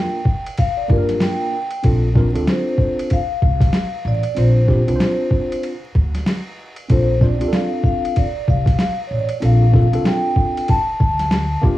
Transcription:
Already playing: tine electric piano A#3 D4 F4 A#4, vibraphone G5
0.25 kick
0.46 ride
0.57 vibraphone F5, kick, ride
0.77 vibraphone D5
0.88 upright bass G2, tine electric piano A#3 D4 F4 G4, vibraphone A#4, kick
0.98 tine electric piano A#4
1.09 snare, ride
1.20 vibraphone G5, snare, hi-hat pedal, ride
1.70 ride
1.83 upright bass A#1, tine electric piano C4 D4 F4 A4, kick, ride
2.14 tine electric piano C4 D4 F4 A#4, kick, snare
2.33 upright bass D2, tine electric piano C4 D4 F4 A4, ride
2.48 vibraphone C5, snare, hi-hat pedal, ride
2.78 kick
2.99 ride
3.10 vibraphone F5, kick, ride
3.42 upright bass C2, kick
3.60 kick, snare, ride
3.73 snare, hi-hat pedal, ride
4.05 upright bass A1, vibraphone D5
4.23 ride
4.35 upright bass A#1, tine electric piano C4 D4 F4 C5, vibraphone C5, ride
4.66 tine electric piano C4 D4 F4 G4, kick, snare
4.86 upright bass C2, tine electric piano C4 D4 F4 B4, ride
4.96 tine electric piano C5
5.00 snare, hi-hat pedal, ride
5.31 kick
5.52 ride
5.63 ride
5.95 upright bass D2, kick
6.14 snare, ride
6.26 snare, hi-hat pedal, ride
6.76 ride
6.88 upright bass A#1, tine electric piano C4 D4 F4 A4, vibraphone C5, kick, ride
7.20 tine electric piano C4 D4 F4 C5, vibraphone D5, kick, snare
7.39 upright bass D2, tine electric piano C4 D4 F4 G4, ride
7.48 tine electric piano A4
7.53 vibraphone F5, snare, hi-hat pedal, ride
7.83 vibraphone F5, kick
8.05 ride
8.16 vibraphone D5, kick, ride
8.48 upright bass C2, vibraphone F5, kick
8.66 kick, snare, ride
8.79 vibraphone F5, snare, hi-hat pedal, ride
9.07 upright bass A1, vibraphone C#5
9.14 vibraphone D5
9.29 ride
9.40 upright bass A#1, tine electric piano C4 D4 F4 A4, ride
9.45 vibraphone F5
9.72 tine electric piano C4 D4 F4 A4, kick, snare
9.92 upright bass C2, tine electric piano C4 D4 F4 A4, ride
10.05 vibraphone G5, snare, hi-hat pedal, ride
10.36 kick
10.57 ride
10.68 vibraphone A5, kick, ride
11.00 upright bass D2, kick
11.19 snare, ride
11.31 snare, hi-hat pedal, ride
11.62 upright bass D#2, tine electric piano A#3 D4 F4 G4, kick

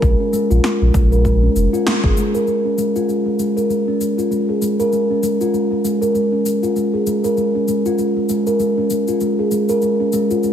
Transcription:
0.02 sub bass A#1, steel tongue drum G#3, kick, cabasa
0.20 steel tongue drum C#4
0.33 steel tongue drum G#3, cabasa
0.50 sub bass A#1, steel tongue drum F4, cabasa
0.64 steel tongue drum G#3, snare, cabasa
0.81 sub bass A#1, steel tongue drum G#3
0.94 sub bass A#1, steel tongue drum G#3, kick, cabasa
1.12 steel tongue drum A#4, cabasa
1.25 steel tongue drum G#3, kick, cabasa
1.43 steel tongue drum C#4
1.55 sub bass F1, steel tongue drum G#3, cabasa
1.73 steel tongue drum F4, cabasa
1.86 steel tongue drum G#3, snare, cabasa
2.04 sub bass G#1, steel tongue drum G#4, kick
2.17 steel tongue drum G#3, cabasa
2.35 steel tongue drum A#4, cabasa
2.47 steel tongue drum G#3, cabasa
2.65 steel tongue drum C#4
2.78 steel tongue drum G#3, cabasa
2.96 steel tongue drum F4, cabasa
3.09 steel tongue drum G#3, cabasa
3.26 steel tongue drum G#3
3.39 steel tongue drum G#3, cabasa
3.57 steel tongue drum A#4, cabasa
3.70 steel tongue drum G#3, cabasa
3.88 steel tongue drum C#4
4.01 steel tongue drum G#3, cabasa
4.18 steel tongue drum F4, cabasa
4.31 steel tongue drum G#3, cabasa
4.49 steel tongue drum G#4
4.62 steel tongue drum G#3, cabasa
4.80 steel tongue drum A#4, cabasa
4.92 steel tongue drum G#3, cabasa
5.10 steel tongue drum C#4
5.23 steel tongue drum G#3, cabasa
5.41 steel tongue drum F4, cabasa
5.54 steel tongue drum G#3, cabasa
5.71 steel tongue drum G#3
5.85 steel tongue drum G#3, cabasa
6.02 steel tongue drum A#4, cabasa
6.15 steel tongue drum G#3, cabasa
6.32 steel tongue drum C#4
6.45 steel tongue drum G#3, cabasa
6.63 steel tongue drum F4, cabasa
6.76 steel tongue drum G#3, cabasa
6.94 steel tongue drum G#4
7.07 steel tongue drum G#3, cabasa
7.24 steel tongue drum A#4, cabasa
7.37 steel tongue drum G#3, cabasa
7.55 steel tongue drum C#4
7.68 steel tongue drum G#3, cabasa
7.86 steel tongue drum F4, cabasa
7.98 steel tongue drum G#3, cabasa
8.17 steel tongue drum G#3
8.29 steel tongue drum G#3, cabasa
8.47 steel tongue drum A#4, cabasa
8.60 steel tongue drum G#3, cabasa
8.78 steel tongue drum C#4
8.90 steel tongue drum G#3, cabasa
9.08 steel tongue drum F4, cabasa
9.20 steel tongue drum G#3, cabasa
9.39 steel tongue drum G#4
9.51 steel tongue drum G#3, cabasa
9.69 steel tongue drum A#4, cabasa
9.82 steel tongue drum G#3, cabasa
10.00 steel tongue drum C#4
10.12 steel tongue drum G#3, cabasa
10.31 steel tongue drum F4, cabasa
10.43 steel tongue drum G#3, cabasa

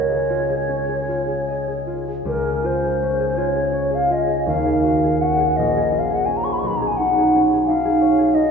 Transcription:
Already playing: harp C#2 C#4 D#5, flute C#5
0.10 harp G#4
0.30 harp F4
0.49 harp G#4
0.69 harp C#4
0.89 harp G#4
1.09 harp F4
1.28 harp G#4
1.48 harp D#5
1.68 harp G#4
1.87 harp F4
2.08 harp G#4
2.25 harp C#2, flute A#4
2.45 harp G#4
2.64 harp F4, flute C5
2.84 harp G#4
3.03 harp C#4
3.20 harp G#4
3.37 harp F4, flute C#5
3.55 harp G#4
3.73 harp C#5
3.91 harp G#4, flute F5
4.10 harp F4, flute D#5
4.27 harp G#4
4.47 harp D#2, flute F5
4.66 harp G#4
4.84 harp F#4
5.04 harp G#4
5.21 harp C#4, flute F#5
5.40 harp G#4
5.57 harp A#1, flute D#5
5.77 harp G#4
5.92 harp F4
5.99 flute F5
6.11 harp G#4, flute F#5
6.25 harp C#4, flute G#5
6.37 flute A#5
6.44 harp G#4, flute C#6
6.53 flute B5
6.59 flute C#6
6.63 harp B1, flute B5
6.76 flute A#5
6.82 harp G#4
6.87 flute G#5
6.97 harp D#4, flute F#5
7.18 harp G#4
7.36 harp C#4
7.53 harp G#4
7.67 harp D#4, flute F5
7.85 harp G#4
8.01 harp C#5
8.19 harp G#4
8.34 harp D#4, flute D#5

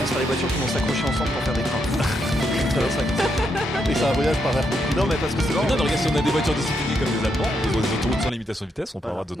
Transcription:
Already playing: distorted electric guitar G#3
0.09 picked electric bass F1, distorted electric guitar F2 C3 F3, snare, open hi-hat
0.31 snare
0.47 picked electric bass D1, distorted electric guitar D2 A2 D3, kick, crash, china
0.67 picked electric bass D1, distorted electric guitar D2 A2, lead electric guitar D5
0.78 distorted electric guitar D2 A2, kick
0.85 picked electric bass A1, distorted electric guitar D2 A2, lead electric guitar E5, snare, china
1.06 picked electric bass D1, distorted electric guitar D2 A2, kick
1.16 distorted electric guitar D2 A2, kick
1.25 picked electric bass C2, distorted electric guitar D2 A2 D3, lead electric guitar D5, kick, china
1.44 picked electric bass D1, distorted electric guitar D2 A2, kick
1.54 distorted electric guitar D2 A2, kick
1.63 picked electric bass D1, distorted electric guitar D2 A2 D3, snare, china
1.83 picked electric bass C2, distorted electric guitar D2 A2, kick
1.94 distorted electric guitar D2 A2, kick
2.02 picked electric bass D1, distorted electric guitar D2 A2 D3, kick, china
2.21 picked electric bass D1, distorted electric guitar D2 A2, lead electric guitar D5
2.32 distorted electric guitar D2 A2, kick
2.41 picked electric bass C2, distorted electric guitar D2 A2, lead electric guitar E5, snare, china
2.61 distorted electric guitar D2 A2, kick
2.71 distorted electric guitar D2 A2, kick
2.80 picked electric bass C2, distorted electric guitar D2 A2 D3, lead electric guitar D5, kick, china
2.99 picked electric bass A1, distorted electric guitar D2 A2, kick
3.08 distorted electric guitar D2 A2, kick
3.18 picked electric bass G#1, distorted electric guitar G#2 D#3 G#3, snare, china
3.37 picked electric bass F1, distorted electric guitar F2 C3 F3, kick
3.48 distorted electric guitar F2 C3
3.56 picked electric bass D1, distorted electric guitar D2 A2 D3, china
3.74 picked electric bass D1, distorted electric guitar D2 A2, lead electric guitar E5
3.85 distorted electric guitar D2 A2, kick
3.93 picked electric bass A1, distorted electric guitar D2 A2, lead electric guitar F5, snare, china
4.13 picked electric bass D1, distorted electric guitar D2 A2, kick
4.23 distorted electric guitar D2 A2, kick
4.32 picked electric bass C2, distorted electric guitar D2 A2 D3, lead electric guitar D5, kick, china
4.52 picked electric bass D1, distorted electric guitar D2 A2, kick
4.62 distorted electric guitar D2 A2, kick
4.70 picked electric bass D1, distorted electric guitar D2 A2 D3, snare, china
4.91 picked electric bass C2, distorted electric guitar D2 A2, kick
5.01 distorted electric guitar D2 A2, kick
5.11 picked electric bass D1, distorted electric guitar D2 A2 D3, kick, china
5.28 picked electric bass D1, distorted electric guitar D2 A2
5.38 distorted electric guitar D2 A2, lead electric guitar A#4, kick
5.48 picked electric bass C2, distorted electric guitar D2 A2, lead electric guitar A4, snare, china
5.58 lead electric guitar A#4
5.67 distorted electric guitar D2 A2, lead electric guitar C5, kick
5.77 distorted electric guitar D2 A2, lead electric guitar D5, kick
5.87 picked electric bass C2, distorted electric guitar D2 A2 D3, lead electric guitar F5, kick, china
6.07 picked electric bass D1, distorted electric guitar D2 A2, kick
6.17 distorted electric guitar D2 A2, lead electric guitar A5, kick
6.26 picked electric bass D#1, distorted electric guitar D#2 A#2 D#3, lead electric guitar A#5, snare, china
6.36 lead electric guitar F5
6.46 picked electric bass A#1, distorted electric guitar A#2 F3 A#3, lead electric guitar D5, kick
6.56 distorted electric guitar A#2 F3, lead electric guitar A#4
6.66 picked electric bass D1, distorted electric guitar D2 A2 D3, lead electric guitar A4, china, crash
6.85 picked electric bass D1, distorted electric guitar D2 A2
6.95 distorted electric guitar D2 A2, kick
7.04 picked electric bass A1, distorted electric guitar D2 A2, snare, china
7.24 picked electric bass D1, distorted electric guitar D2 A2, kick
7.35 distorted electric guitar D2 A2, kick
7.44 picked electric bass C2, distorted electric guitar D2 A2 D3, kick, china
7.64 picked electric bass D1, distorted electric guitar D2 A2, kick
7.73 distorted electric guitar D2 A2, kick
7.82 picked electric bass D1, distorted electric guitar D2 A2 D3, snare, china
8.03 picked electric bass C2, distorted electric guitar D2 A2, kick
8.12 distorted electric guitar D2 A2, lead electric guitar E5, kick
8.21 picked electric bass D1, distorted electric guitar D2 A2 D3, lead electric guitar F5, kick, china

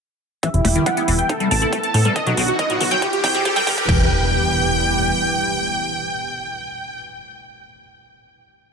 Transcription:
0.43 acid bass E3, analog synth pad E3 G3 B3 G4, supersaw synth E5, synth pluck E5, kick, closed hi-hat, riser
0.54 analog synth bass E1, synth pluck E4, supersaw synth E4, closed hi-hat
0.65 analog synth bass E1, acid bass A3, synth pluck E4, supersaw synth E4, kick, open hi-hat
0.75 acid bass D#3, supersaw synth E4, synth pluck E4, closed hi-hat
0.86 acid bass G3, synth pluck F#5, supersaw synth F#5, kick, closed hi-hat
0.97 acid bass B3, synth pluck E4, supersaw synth E4, closed hi-hat
1.08 analog synth bass E1, acid bass E3, synth pluck E4, supersaw synth E4, open hi-hat
1.19 synth pluck G5, supersaw synth G5, closed hi-hat
1.29 analog synth pad C3 A3 E4, acid bass D#4, synth pluck A4, supersaw synth A4, kick, closed hi-hat
1.40 acid bass G3, supersaw synth A4, synth pluck A4, closed hi-hat
1.51 analog synth bass A1, acid bass C4, supersaw synth A5, synth pluck A5, open hi-hat
1.62 acid bass E4, supersaw synth A4, synth pluck A4, closed hi-hat
1.73 acid bass A3, supersaw synth A4, synth pluck A4, kick, closed hi-hat
1.83 supersaw synth A5, synth pluck A5, closed hi-hat
1.94 analog synth bass A2, acid bass D#4, supersaw synth A4, synth pluck A4, open hi-hat
2.05 acid bass G3, supersaw synth A4, synth pluck A4, closed hi-hat
2.16 acid bass D#3, analog synth pad D#3 F#3 F#4, supersaw synth D#5, synth pluck D#5, kick, closed hi-hat
2.26 analog synth bass B1, acid bass F#3, supersaw synth F#4, synth pluck F#4, closed hi-hat
2.37 analog synth bass B1, acid bass B2, supersaw synth F#4, synth pluck F#4, open hi-hat
2.48 supersaw synth F#4, synth pluck F#4, closed hi-hat
2.59 acid bass D#3, synth pluck D#5, supersaw synth D#5, kick, closed hi-hat
2.70 acid bass A2, supersaw synth F#4, synth pluck F#4, closed hi-hat
2.80 analog synth bass B1, acid bass D#3, supersaw synth F#4, synth pluck F#4, open hi-hat
2.91 acid bass F#3, supersaw synth G5, synth pluck G5, closed hi-hat
3.02 acid bass C3, analog synth pad E3 G3 C4 G4, supersaw synth G4, synth pluck G4, kick, closed hi-hat
3.13 supersaw synth G4, synth pluck G4, closed hi-hat
3.24 analog synth bass C2, acid bass F#3, supersaw synth G5, synth pluck G5, kick, open hi-hat
3.34 acid bass B2, supersaw synth G4, synth pluck G4, closed hi-hat
3.45 acid bass E3, synth pluck G4, supersaw synth G4, kick, closed hi-hat
3.56 acid bass G3, supersaw synth G5, synth pluck G5, kick, closed hi-hat
3.67 analog synth bass G1, acid bass C3, supersaw synth G4, synth pluck G4, kick, open hi-hat
3.78 supersaw synth G4, synth pluck G4, kick, closed hi-hat
3.88 analog synth bass E1, acid bass E3, analog synth pad E3 G3 B3 G4, supersaw synth G5, synth pluck G5, kick, crash, impact

